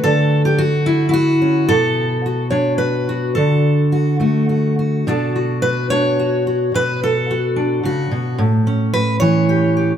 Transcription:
0, 0, Header, 1, 2, 480
1, 0, Start_track
1, 0, Tempo, 552486
1, 43, Time_signature, 3, 2, 24, 8
1, 3404, Tempo, 563910
1, 5804, Tempo, 549451
1, 8632, End_track
2, 0, Start_track
2, 0, Title_t, "Steel-string acoustic guitar"
2, 0, Program_c, 0, 25
2, 0, Note_on_c, 0, 57, 55
2, 0, Note_on_c, 0, 66, 42
2, 31, Note_on_c, 0, 69, 104
2, 37, Note_on_c, 0, 50, 72
2, 388, Note_off_c, 0, 69, 0
2, 392, Note_on_c, 0, 67, 71
2, 504, Note_off_c, 0, 66, 0
2, 508, Note_on_c, 0, 66, 91
2, 515, Note_off_c, 0, 67, 0
2, 745, Note_off_c, 0, 57, 0
2, 748, Note_on_c, 0, 64, 64
2, 931, Note_off_c, 0, 64, 0
2, 946, Note_on_c, 0, 64, 60
2, 975, Note_off_c, 0, 66, 0
2, 986, Note_on_c, 0, 66, 90
2, 1230, Note_on_c, 0, 61, 42
2, 1443, Note_off_c, 0, 50, 0
2, 1461, Note_off_c, 0, 61, 0
2, 1464, Note_on_c, 0, 69, 92
2, 1471, Note_off_c, 0, 66, 0
2, 1474, Note_on_c, 0, 47, 81
2, 1481, Note_off_c, 0, 64, 0
2, 1962, Note_on_c, 0, 66, 45
2, 2173, Note_off_c, 0, 69, 0
2, 2176, Note_on_c, 0, 73, 70
2, 2186, Note_on_c, 0, 62, 56
2, 2412, Note_off_c, 0, 73, 0
2, 2415, Note_on_c, 0, 71, 82
2, 2680, Note_off_c, 0, 66, 0
2, 2684, Note_on_c, 0, 66, 46
2, 2906, Note_off_c, 0, 71, 0
2, 2910, Note_on_c, 0, 69, 76
2, 2920, Note_off_c, 0, 47, 0
2, 2927, Note_on_c, 0, 50, 67
2, 3408, Note_off_c, 0, 66, 0
2, 3408, Note_on_c, 0, 66, 45
2, 3639, Note_off_c, 0, 66, 0
2, 3642, Note_on_c, 0, 57, 54
2, 3649, Note_on_c, 0, 66, 41
2, 3883, Note_off_c, 0, 66, 0
2, 3893, Note_on_c, 0, 66, 36
2, 4137, Note_off_c, 0, 66, 0
2, 4145, Note_on_c, 0, 66, 38
2, 4351, Note_off_c, 0, 50, 0
2, 4371, Note_off_c, 0, 69, 0
2, 4384, Note_off_c, 0, 66, 0
2, 4384, Note_on_c, 0, 47, 75
2, 4387, Note_off_c, 0, 62, 0
2, 4390, Note_on_c, 0, 62, 54
2, 4391, Note_off_c, 0, 57, 0
2, 4395, Note_on_c, 0, 66, 50
2, 4403, Note_on_c, 0, 69, 52
2, 4625, Note_off_c, 0, 66, 0
2, 4628, Note_on_c, 0, 66, 41
2, 4850, Note_off_c, 0, 69, 0
2, 4853, Note_on_c, 0, 71, 96
2, 5090, Note_off_c, 0, 71, 0
2, 5093, Note_on_c, 0, 73, 90
2, 5101, Note_off_c, 0, 62, 0
2, 5105, Note_on_c, 0, 62, 63
2, 5331, Note_off_c, 0, 66, 0
2, 5341, Note_on_c, 0, 66, 43
2, 5566, Note_off_c, 0, 66, 0
2, 5576, Note_on_c, 0, 66, 41
2, 5781, Note_off_c, 0, 66, 0
2, 5782, Note_off_c, 0, 62, 0
2, 5799, Note_off_c, 0, 47, 0
2, 5805, Note_off_c, 0, 73, 0
2, 5809, Note_on_c, 0, 47, 69
2, 5819, Note_on_c, 0, 71, 108
2, 6054, Note_off_c, 0, 71, 0
2, 6064, Note_on_c, 0, 69, 89
2, 6302, Note_on_c, 0, 66, 49
2, 6525, Note_on_c, 0, 62, 58
2, 6759, Note_off_c, 0, 47, 0
2, 6763, Note_on_c, 0, 49, 53
2, 6768, Note_off_c, 0, 66, 0
2, 6779, Note_on_c, 0, 66, 76
2, 6999, Note_off_c, 0, 49, 0
2, 7006, Note_on_c, 0, 47, 65
2, 7210, Note_off_c, 0, 62, 0
2, 7242, Note_off_c, 0, 47, 0
2, 7242, Note_on_c, 0, 45, 80
2, 7247, Note_off_c, 0, 69, 0
2, 7248, Note_off_c, 0, 66, 0
2, 7491, Note_on_c, 0, 61, 48
2, 7724, Note_on_c, 0, 71, 109
2, 7950, Note_off_c, 0, 71, 0
2, 7953, Note_on_c, 0, 73, 93
2, 7965, Note_on_c, 0, 52, 70
2, 8209, Note_on_c, 0, 67, 46
2, 8447, Note_off_c, 0, 67, 0
2, 8450, Note_on_c, 0, 67, 41
2, 8632, Note_off_c, 0, 45, 0
2, 8632, Note_off_c, 0, 52, 0
2, 8632, Note_off_c, 0, 61, 0
2, 8632, Note_off_c, 0, 67, 0
2, 8632, Note_off_c, 0, 73, 0
2, 8632, End_track
0, 0, End_of_file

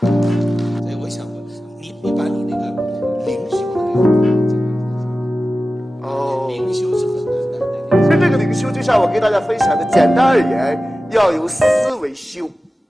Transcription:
0, 0, Header, 1, 2, 480
1, 0, Start_track
1, 0, Key_signature, -2, "major"
1, 0, Tempo, 988468
1, 29, Time_signature, 4, 2, 24, 8
1, 1468, Tempo, 967742
1, 2908, Tempo, 1008403
1, 4828, Tempo, 990099
1, 5768, End_track
2, 0, Start_track
2, 0, Title_t, "Grand piano"
2, 0, Program_c, 0, 0
2, 10, Note_on_c, 0, 46, 42
2, 17, Note_on_c, 0, 53, 37
2, 26, Note_on_c, 0, 55, 35
2, 37, Note_on_c, 0, 62, 44
2, 132, Control_c, 0, 64, 127
2, 981, Note_off_c, 0, 55, 0
2, 988, Note_on_c, 0, 55, 31
2, 993, Note_on_c, 0, 58, 29
2, 995, Note_off_c, 0, 62, 0
2, 1002, Note_on_c, 0, 62, 32
2, 1223, Note_on_c, 0, 77, 35
2, 1348, Note_on_c, 0, 74, 36
2, 1373, Note_off_c, 0, 77, 0
2, 1468, Note_on_c, 0, 72, 42
2, 1515, Note_off_c, 0, 74, 0
2, 1588, Note_on_c, 0, 70, 39
2, 1694, Note_off_c, 0, 72, 0
2, 1716, Note_on_c, 0, 67, 42
2, 1795, Note_off_c, 0, 70, 0
2, 1829, Note_on_c, 0, 65, 47
2, 1860, Note_off_c, 0, 67, 0
2, 1924, Note_on_c, 0, 47, 48
2, 1939, Note_off_c, 0, 46, 0
2, 1941, Note_on_c, 0, 54, 46
2, 1942, Note_off_c, 0, 53, 0
2, 1946, Note_off_c, 0, 55, 0
2, 1949, Note_off_c, 0, 58, 0
2, 1954, Note_off_c, 0, 62, 0
2, 1954, Control_c, 0, 64, 0
2, 1959, Note_on_c, 0, 56, 45
2, 1977, Note_on_c, 0, 63, 56
2, 1996, Note_off_c, 0, 65, 0
2, 2055, Control_c, 0, 64, 127
2, 3219, Note_on_c, 0, 66, 36
2, 3383, Note_on_c, 0, 68, 37
2, 3470, Note_off_c, 0, 66, 0
2, 3547, Note_on_c, 0, 71, 38
2, 3689, Note_off_c, 0, 68, 0
2, 3708, Note_on_c, 0, 73, 36
2, 3796, Note_off_c, 0, 71, 0
2, 3854, Note_off_c, 0, 47, 0
2, 3854, Note_on_c, 0, 74, 71
2, 3856, Note_on_c, 0, 46, 46
2, 3862, Note_off_c, 0, 54, 0
2, 3862, Note_on_c, 0, 67, 50
2, 3866, Note_on_c, 0, 53, 40
2, 3870, Note_off_c, 0, 56, 0
2, 3871, Control_c, 0, 64, 0
2, 3872, Note_on_c, 0, 55, 38
2, 3879, Note_off_c, 0, 63, 0
2, 3880, Note_on_c, 0, 50, 50
2, 3940, Control_c, 0, 64, 127
2, 3957, Note_off_c, 0, 73, 0
2, 4329, Note_on_c, 0, 77, 78
2, 4360, Note_off_c, 0, 74, 0
2, 4645, Note_off_c, 0, 77, 0
2, 4660, Note_on_c, 0, 79, 77
2, 4809, Note_off_c, 0, 67, 0
2, 4813, Note_on_c, 0, 77, 81
2, 4818, Note_off_c, 0, 53, 0
2, 4820, Note_on_c, 0, 74, 50
2, 4826, Note_on_c, 0, 53, 36
2, 4827, Note_off_c, 0, 79, 0
2, 4837, Note_on_c, 0, 60, 37
2, 5604, Note_off_c, 0, 77, 0
2, 5630, Note_on_c, 0, 75, 82
2, 5638, Note_on_c, 0, 72, 54
2, 5765, Note_off_c, 0, 74, 0
2, 5768, Note_off_c, 0, 46, 0
2, 5768, Note_off_c, 0, 50, 0
2, 5768, Note_off_c, 0, 53, 0
2, 5768, Note_off_c, 0, 55, 0
2, 5768, Note_off_c, 0, 60, 0
2, 5768, Note_off_c, 0, 72, 0
2, 5768, Note_off_c, 0, 75, 0
2, 5768, End_track
0, 0, End_of_file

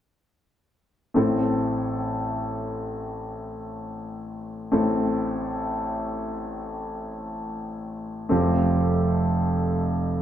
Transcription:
0, 0, Header, 1, 2, 480
1, 0, Start_track
1, 0, Key_signature, 0, "minor"
1, 0, Tempo, 500000
1, 9804, End_track
2, 0, Start_track
2, 0, Title_t, "Grand piano"
2, 0, Program_c, 0, 0
2, 1097, Note_on_c, 0, 57, 35
2, 1109, Note_on_c, 0, 33, 34
2, 1109, Note_on_c, 0, 60, 33
2, 1110, Note_on_c, 0, 45, 33
2, 1115, Note_on_c, 0, 64, 30
2, 1126, Note_on_c, 0, 69, 39
2, 1299, Control_c, 0, 64, 127
2, 4501, Note_off_c, 0, 57, 0
2, 4507, Note_off_c, 0, 33, 0
2, 4507, Note_off_c, 0, 60, 0
2, 4508, Note_off_c, 0, 45, 0
2, 4510, Note_off_c, 0, 64, 0
2, 4515, Note_off_c, 0, 69, 0
2, 4527, Note_on_c, 0, 57, 36
2, 4535, Note_on_c, 0, 60, 35
2, 4542, Note_on_c, 0, 45, 37
2, 4545, Note_on_c, 0, 33, 35
2, 4550, Note_on_c, 0, 64, 35
2, 4556, Note_on_c, 0, 69, 43
2, 7935, Note_off_c, 0, 57, 0
2, 7939, Note_off_c, 0, 60, 0
2, 7943, Note_off_c, 0, 45, 0
2, 7944, Note_off_c, 0, 33, 0
2, 7947, Note_off_c, 0, 64, 0
2, 7950, Note_off_c, 0, 69, 0
2, 7959, Note_on_c, 0, 57, 40
2, 7970, Note_on_c, 0, 60, 38
2, 7978, Note_on_c, 0, 29, 40
2, 7978, Note_on_c, 0, 41, 37
2, 7982, Note_on_c, 0, 65, 37
2, 7990, Note_on_c, 0, 67, 44
2, 7994, Control_c, 0, 64, 0
2, 8170, Control_c, 0, 64, 127
2, 9804, Note_off_c, 0, 29, 0
2, 9804, Note_off_c, 0, 41, 0
2, 9804, Note_off_c, 0, 57, 0
2, 9804, Note_off_c, 0, 60, 0
2, 9804, Note_off_c, 0, 65, 0
2, 9804, Note_off_c, 0, 67, 0
2, 9804, End_track
0, 0, End_of_file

